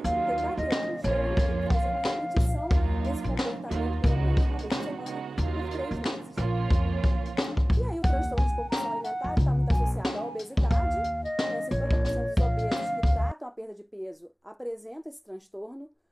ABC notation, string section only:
X:1
M:4/4
L:1/8
Q:"Swing 16ths" 1/4=90
K:Ebm
V:1 name="String section"
[G,B,EF]2 z [F,B,DF]4 z | [G,B,EF]2 z [G,B,EF] [D,A,CEG]2 [D,A,CEG] [D,A,CEG] | [G,B,EF]2 z [F,B,DF]4 z | z8 |
z8 |]